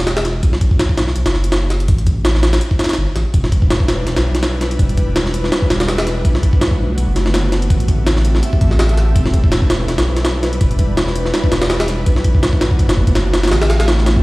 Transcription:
Already playing: E1
0.07 snare, closed hi-hat
0.17 snare, closed hi-hat
0.25 snare, closed hi-hat
0.43 B1, kick, closed hi-hat
0.53 snare
0.61 kick, closed hi-hat
0.71 kick
0.80 snare, closed hi-hat
0.89 kick
0.98 snare, closed hi-hat
1.08 snare
1.16 B1, closed hi-hat
1.26 F#1, snare, closed hi-hat
1.34 snare
1.44 closed hi-hat
1.52 snare, closed hi-hat
1.70 snare, closed hi-hat
1.80 closed hi-hat
1.88 A1, kick, closed hi-hat
1.98 closed hi-hat
2.07 kick, closed hi-hat
2.25 snare, closed hi-hat
2.35 snare
2.43 snare, closed hi-hat
2.53 snare, closed hi-hat
2.61 closed hi-hat
2.71 kick
2.79 snare, closed hi-hat
2.84 snare, closed hi-hat
2.89 snare, closed hi-hat
2.93 snare, closed hi-hat
2.98 G1
3.16 A1, snare, closed hi-hat
3.34 E1, kick, closed hi-hat
3.44 snare
3.52 kick, closed hi-hat
3.62 kick
3.70 snare, closed hi-hat
3.80 kick
3.88 snare, closed hi-hat
4.06 E1, snare, closed hi-hat
4.16 B1, snare, closed hi-hat
4.35 snare, closed hi-hat
4.43 snare, closed hi-hat
4.61 snare, closed hi-hat
4.71 closed hi-hat
4.79 E1, kick, closed hi-hat
4.89 closed hi-hat
4.97 kick, closed hi-hat
5.16 snare, closed hi-hat
5.26 snare
5.34 closed hi-hat
5.44 snare
5.52 snare, closed hi-hat
5.62 kick
5.70 E1, snare, closed hi-hat
5.80 snare, closed hi-hat
5.88 snare, closed hi-hat
5.98 snare, closed hi-hat
6.07 snare, closed hi-hat
6.25 B1, kick, closed hi-hat
6.35 snare
6.43 kick, closed hi-hat
6.53 kick
6.61 snare, closed hi-hat
6.71 kick
6.97 B1, closed hi-hat
7.07 F#1
7.16 snare, closed hi-hat
7.26 snare
7.34 snare, closed hi-hat
7.52 snare, closed hi-hat
7.62 closed hi-hat
7.70 A1, kick, closed hi-hat
7.80 closed hi-hat
7.88 kick, closed hi-hat
8.07 snare, closed hi-hat
8.16 snare
8.25 closed hi-hat
8.35 snare
8.43 closed hi-hat
8.53 kick
8.61 A1, kick, closed hi-hat
8.71 snare
8.79 snare, closed hi-hat
8.89 closed hi-hat
8.97 snare, closed hi-hat
9.16 E1, kick, closed hi-hat
9.26 snare
9.34 kick, closed hi-hat
9.44 kick
9.52 snare, closed hi-hat
9.62 kick
9.70 snare, closed hi-hat
9.88 E1, snare, closed hi-hat
9.98 B1, snare, closed hi-hat
10.17 snare, closed hi-hat
10.25 snare, closed hi-hat
10.43 snare, closed hi-hat
10.53 closed hi-hat
10.61 E1, kick, closed hi-hat
10.71 closed hi-hat
10.79 kick, closed hi-hat
10.97 snare, closed hi-hat
11.07 snare
11.16 closed hi-hat
11.25 snare
11.34 snare, closed hi-hat
11.44 kick
11.52 E1, snare, closed hi-hat
11.62 snare, closed hi-hat
11.70 snare, closed hi-hat
11.80 snare, closed hi-hat
11.88 snare, closed hi-hat
12.06 B1, kick, closed hi-hat
12.16 snare
12.24 kick, closed hi-hat
12.35 kick
12.43 snare, closed hi-hat
12.53 kick
12.61 snare, closed hi-hat
12.71 kick
12.79 B1, kick, closed hi-hat
12.89 F#1, snare, closed hi-hat
12.97 kick
13.07 kick, closed hi-hat
13.15 snare, closed hi-hat
13.34 snare, closed hi-hat
13.44 snare, closed hi-hat
13.48 snare, closed hi-hat
13.52 A1, snare, closed hi-hat
13.62 snare, closed hi-hat
13.70 snare, closed hi-hat
13.80 snare, closed hi-hat
13.88 snare, closed hi-hat
13.98 snare
14.06 snare, closed hi-hat
14.16 kick

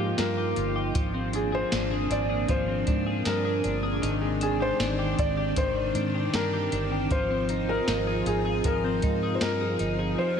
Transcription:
Already playing: G#2 F3 A#3 D#4 F4 G4 G5
0.00 G4
0.18 G2 F4 A#4, snare, closed hi-hat
0.37 G4
0.56 G1 F4, closed hi-hat
0.76 G4
0.94 G#1 F3 A#3 C4 D4, kick, closed hi-hat
1.14 C4
1.33 D4 G#4, closed hi-hat
1.52 G#4 C5
1.72 G#1 D4, snare, closed hi-hat
1.91 G#4
2.10 G#1 D4 D5, closed hi-hat
2.29 G#4
2.48 G#1 F3 C5, kick, closed hi-hat
2.68 C4
2.87 G#2 D4, kick, closed hi-hat
3.07 G#4
3.25 G2 D4 A#4, snare, closed hi-hat
3.45 G#4
3.64 G1 D4, closed hi-hat
3.83 G#4
4.02 G#1 D#3, closed hi-hat
4.22 G#3
4.41 D4 G#4, closed hi-hat
4.60 G4 C5
4.79 G#1 D4, snare, closed hi-hat
4.99 G4
5.18 G#1 D4 D5, kick, closed hi-hat
5.37 G4
5.56 G#1 D#3 C5, kick, closed hi-hat
5.95 G#2 D4, closed hi-hat
6.15 G4
6.34 G2 D4 A#4, snare, closed hi-hat
6.53 G4
6.72 G1 D4, closed hi-hat
6.92 G4
7.11 G#1 F3 F4 C5, kick, closed hi-hat
7.30 C4
7.49 D#4, closed hi-hat
7.69 G#4 A#4
7.88 G#1 D#4, snare, closed hi-hat
8.07 G#4
8.26 G#1 D#4 G#4, closed hi-hat
8.45 G#4
8.64 G#1 F3 A#4, kick, closed hi-hat
8.84 C4
9.02 G#2 D#4, kick, closed hi-hat
9.23 G#4
9.35 C5
9.41 G2 D#4 A#4, snare, closed hi-hat
9.61 G#4
9.79 G1 D#4, closed hi-hat
9.99 G#4
10.18 F3 D#4 F4 G4 C5

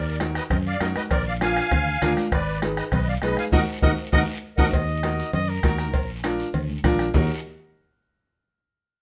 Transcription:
Already playing: D#2 A#4 D5
0.20 D#4 F#4 A#4, bombo rim, cowbell, high conga, short guiro
0.35 B4 D#5, bombo rim, short guiro
0.50 F#2 A#4 D#5, bombo low, bombo rim, cowbell, high conga, low conga, long guiro
0.67 D5 F5
0.80 F#2 D#4 F#4 A#4 D#5, bombo rim, cowbell, high conga, short guiro
0.96 B4 D#5, bombo rim, high conga, short guiro
1.11 A#1 A#4 D5, bombo low, bombo rim, cowbell, high conga, low conga, long guiro
1.27 D5 F5
1.41 D4 F4 A#4 F5 G#5, bombo rim, cowbell, high conga, short guiro
1.56 bombo rim, short guiro
1.71 D2, bombo low, bombo rim, cowbell, high conga, low conga, long guiro
1.86 G#5
2.01 D2 D4 F4 A#4 F5, bombo rim, cowbell, high conga, low conga, short guiro
2.17 bombo rim, high conga, short guiro
2.32 G#1 B4 D5, bombo low, bombo rim, cowbell, long guiro
2.62 D#4 G#4 B4, bombo rim, cowbell, high conga, short guiro
2.77 B4 D#5, bombo rim, short guiro
2.92 B1 B4 D#5, bombo low, bombo rim, cowbell, high conga, low conga, long guiro
3.08 D5 F5
3.22 B1 D#4 G#4 B4 D#5, bombo rim, cowbell, high conga, short guiro
3.37 F5 G#5, bombo rim, high conga, short guiro
3.52 D#2 D#4 F#4 A#4 D#5 F#5, bombo low, high conga, high timbale, long guiro
3.82 D#2 D#4 F#4 A#4 D#5 F#5, bombo low, high conga, high timbale
4.12 D#2 D#4 F#4 A#4 D#5 F#5, bombo low, high conga, high timbale, long guiro
4.57 D#2 D#4 F#4 A#4 D#5 F#5, bombo low, high conga, high timbale, long guiro
4.73 D#2 D#5, bombo low, cowbell, long guiro
5.03 D#4 F#4 A#4, bombo rim, cowbell, high conga, short guiro
5.18 short guiro
5.33 F#2 D#5, cowbell, low conga, long guiro
5.49 A#4
5.63 D#2 D#4 F#4 A#4, bombo low, bombo rim, cowbell, high conga, short guiro
5.78 bombo rim, short guiro
5.93 A#1, bombo low, cowbell, long guiro
6.23 D4 F4 A#4, bombo rim, cowbell, high conga, short guiro
6.39 short guiro
6.54 D2, cowbell, low conga, long guiro
6.69 high conga
6.84 A#1 D4 F4 A#4, bombo low, bombo rim, cowbell, high conga, low conga, short guiro
6.99 bombo rim, short guiro
7.14 D#2 D#4 F#4 A#4, bombo low, low conga, low timbale, long guiro

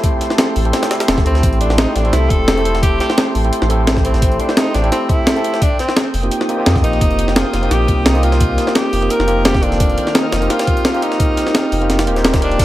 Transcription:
Already playing: A3 C4 E4 G4 A4 G5 C6
0.04 kick, closed hi-hat
0.21 snare, closed hi-hat
0.30 snare
0.38 snare, closed hi-hat
0.56 A1, closed hi-hat, open hi-hat
0.65 A3 C4 E4 G4 A4, closed hi-hat
0.73 snare, closed hi-hat
0.83 snare, closed hi-hat
0.90 A3 C4 E4 G4 A4, snare, closed hi-hat
1.00 snare, closed hi-hat
1.08 E1, snare, closed hi-hat
1.18 kick, snare, closed hi-hat
1.24 D2 A3 C4 E4 G4 C5, closed hi-hat
1.35 snare, closed hi-hat
1.43 A1, kick, closed hi-hat
1.53 closed hi-hat
1.60 D4, closed hi-hat
1.70 snare
1.78 D#4, snare, closed hi-hat
1.95 A1 D4, snare, closed hi-hat
2.03 A3 C4 E4 G4 A4, closed hi-hat
2.13 C2 E4, snare, closed hi-hat
2.30 E1 A4, kick, closed hi-hat
2.48 snare, closed hi-hat
2.56 A3 C4 E4 G4 A4, closed hi-hat
2.65 closed hi-hat
2.75 snare, closed hi-hat
2.82 G4, kick, closed hi-hat
3.00 G4, snare, closed hi-hat
3.10 snare
3.18 snare, closed hi-hat
3.35 A1, closed hi-hat, open hi-hat
3.44 A3 C4 E4 G4 A4, closed hi-hat
3.53 closed hi-hat
3.62 A1, snare
3.69 A3 C4 E4 G4 A4, closed hi-hat
3.87 snare, closed hi-hat
3.97 kick, snare
4.03 A3 C4 E4 G4 C5, closed hi-hat
4.14 A1, snare, closed hi-hat
4.22 kick, closed hi-hat
4.32 closed hi-hat
4.40 D4, closed hi-hat
4.49 snare
4.57 D#4, snare, closed hi-hat
4.74 A1 D4, snare, closed hi-hat
4.82 A3 C4 E4 G4 A4, closed hi-hat
4.92 C4, snare, closed hi-hat
5.09 E4, kick, closed hi-hat
5.27 snare, closed hi-hat
5.35 A3 C4 E4 G4 A4, closed hi-hat
5.44 closed hi-hat
5.54 snare, closed hi-hat
5.62 A#3 D4 D#6, kick, closed hi-hat
5.79 C4, snare, closed hi-hat
5.88 snare
5.97 snare, closed hi-hat
6.14 F1, closed hi-hat, open hi-hat
6.23 A#3 C4 D#4 F4 G4, closed hi-hat
6.31 closed hi-hat
6.41 snare
6.48 A#3 C4 D#4 F4 G4, closed hi-hat
6.57 A#3 C4 D#4 F4 G4
6.66 F2, snare, closed hi-hat
6.76 kick, snare
6.83 A#1 D#4, closed hi-hat
6.93 closed hi-hat
7.01 F1, kick, closed hi-hat
7.11 closed hi-hat
7.19 closed hi-hat
7.28 snare
7.36 F4, snare, closed hi-hat
7.53 F1, snare, closed hi-hat
7.61 A#3 C4 D#4 F4 G4, closed hi-hat
7.71 A#1 G4, snare, closed hi-hat
7.88 C2, kick, closed hi-hat
8.06 D#4, snare, closed hi-hat
8.13 A#3 C4 D#4 F4 G4, closed hi-hat
8.23 F4, closed hi-hat
8.32 snare, closed hi-hat
8.40 kick, closed hi-hat
8.58 snare, closed hi-hat
8.67 snare
8.75 G4, snare, closed hi-hat
8.93 F1, closed hi-hat, open hi-hat
9.01 A#3 C4 D#4 F4 G4, closed hi-hat
9.10 A#4 F6, closed hi-hat
9.19 F1, snare
9.27 A#3 C4 D#4 F4 G4, closed hi-hat
9.45 G4, snare, closed hi-hat
9.55 kick, snare
9.61 D#3 A#3 C4 D4 F4 A4, closed hi-hat
9.72 F1, snare, closed hi-hat
9.80 kick, closed hi-hat
9.90 closed hi-hat
9.98 closed hi-hat
10.07 snare
10.15 D#4, snare, closed hi-hat
10.32 F1, snare, closed hi-hat
10.40 A#3 C4 D#4 F4 G4, closed hi-hat
10.50 F4, snare, closed hi-hat
10.59 snare, closed hi-hat
10.67 kick, closed hi-hat
10.77 closed hi-hat
10.85 snare, closed hi-hat
10.93 A#3 C4 D#4 F4 G4, closed hi-hat
11.02 D#4, closed hi-hat
11.12 snare, closed hi-hat
11.20 kick, closed hi-hat
11.37 snare, closed hi-hat
11.47 snare
11.55 snare, closed hi-hat
11.72 F1, closed hi-hat, open hi-hat
11.81 A#3 C4 D#4 F4 G4, closed hi-hat
11.90 snare, closed hi-hat
11.99 snare, closed hi-hat
12.06 D#1 A#3 C4 D#4 F4 G4, closed hi-hat
12.15 A#3 C4 D#4 F4 G4, snare, closed hi-hat
12.24 snare, closed hi-hat
12.34 kick, snare, closed hi-hat
12.42 D4, closed hi-hat
12.52 closed hi-hat
12.58 D#1 D#3 G3 D4 F4 G4 F5, kick, closed hi-hat, crash

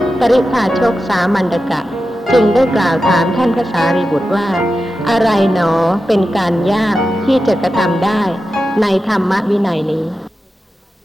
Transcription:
Already playing: C#2 F#3 A#3 C#4 F#4 G#4 A#4 D#5 F5 F#5
0.34 C#3
0.69 F#4 C#5
0.74 F#3
1.52 C#4
1.92 A#3
2.26 F2 G#4 F5
2.67 C#3
3.02 F3 C#5 A#5
3.77 C#4 C#5 G#5
4.20 G#3
4.53 A#4 F5
4.59 F2
4.98 D3
5.34 D4 F4 D5
6.15 F2
6.56 D3
6.95 F#2 A#4 F#5
7.36 C#3
7.74 F#3 C#5 A#5
8.53 C#4 C#5 G#5

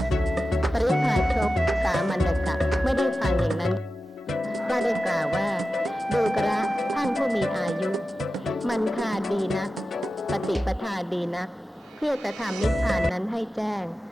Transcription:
Already playing: B1 G3 C4 D4 E4 B4
0.00 E5, low bongo, shaker
0.09 D2 F3 C#4 D4 E4 F#4 C#5 E5, kick, low conga, shaker
0.14 F#3 A4
0.26 shaker
0.37 cross-stick, low bongo, shaker
0.51 D2 F#4 C#5 E5, shaker
0.64 kick, clap, high bongo, shaker
0.78 shaker
0.89 D3 F#4 C#5 E5 F#5, shaker
1.04 shaker
1.15 D2 F#4 C#5 E5, kick, low conga, shaker
1.30 cross-stick, shaker
1.42 low bongo, shaker
1.56 E2 F#4 C#5 E5, shaker
1.68 kick, clap, high bongo, shaker
1.82 shaker
1.94 F#4 C#5 D5 E5, cross-stick, open hi-hat, low conga, shaker
2.08 low bongo, shaker
2.18 D2 F#3 C#4 D4 E4 F#4 C#5 E5, kick, low conga, shaker
2.23 F#4
2.35 shaker
2.46 low bongo, shaker
2.60 D2 F#4 C#5 E5, cross-stick, shaker
2.72 kick, clap, high bongo, shaker
2.87 shaker
2.98 F#4 C#5 E5, cross-stick, shaker
3.13 shaker
3.24 F#4 C#5 E5, kick, low conga, shaker
3.39 cross-stick, mid tom, shaker
3.50 cross-stick, low bongo, shaker
3.65 F#4 C#5 E5, mid tom, shaker
4.27 G3 C4 D4 E4 B4 C5 D5 E5, low conga, shaker
4.31 B4
4.43 shaker
4.55 high bongo, shaker
4.69 B4 C5 D5 E5, shaker
4.81 high bongo, shaker
4.95 low bongo, shaker
5.07 B4 C5 D5 E5, shaker
5.21 shaker
5.33 B4 C5 D5 E5, low conga, shaker
5.47 shaker
5.59 low bongo, shaker
5.73 B4 C5 D5 E5, shaker
5.85 G5, high bongo, shaker
6.00 shaker
6.11 B4 C5 D5 E5, low conga, shaker
6.26 low bongo, shaker
6.35 G3 C4 D4 E4 B4 C5 D5 E5, low conga, shaker
6.40 B4
6.52 shaker
6.63 high bongo, shaker
6.78 B4 C5 D5 E5, shaker
6.90 high bongo, shaker
7.04 low bongo, shaker
7.15 B4 C5 D5 E5, shaker
7.30 shaker
7.41 B4 C5 D5 E5, low conga, shaker
7.56 shaker
7.68 low bongo, shaker
7.82 B4 C5 D5 E5, shaker
7.94 high bongo, shaker
8.08 shaker
8.20 B4 C5 D5 E5, low conga, shaker
8.35 low bongo, shaker
8.44 F#3 C#4 D4 E4 F#4 C#5 D5 E5, low conga, shaker
8.49 A4
8.61 shaker
8.72 high bongo, shaker
8.86 F#4 C#5 D5 E5, shaker
8.98 high bongo, shaker
9.13 low bongo, shaker
9.24 F#4 C#5 D5 E5, shaker
9.39 shaker
9.50 F#4 C#5 D5 E5, low conga, shaker
9.65 shaker
9.77 C#5 A5, low bongo, shaker
9.91 F#4 B4 C#5 D5 E5 G#5, shaker
10.03 A4 F#5, high bongo, shaker
10.17 G#4 E5, shaker
10.29 F#4 C#5 D5 E5, low conga, shaker
10.43 E4 C#5, low bongo, shaker
10.55 kick, snare
11.59 reverse cymbal
12.62 C2 G3 C4 D4 E4 B4 D5 E5, kick, crash, impact, low conga, shaker
12.66 B4
12.78 shaker
12.89 cross-stick, low bongo, shaker
13.04 C2 B4 D5 E5, shaker

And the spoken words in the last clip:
ปริพาชกสามัญดกะไม่ได้ฟังอย่างนั้นก็ได้กล่าวว่าดูกระท่านผู้มีอายุมันคาดีนักปฏิปทาดีนักเพื่อกระทำนิพพานนั้นให้แจ้ง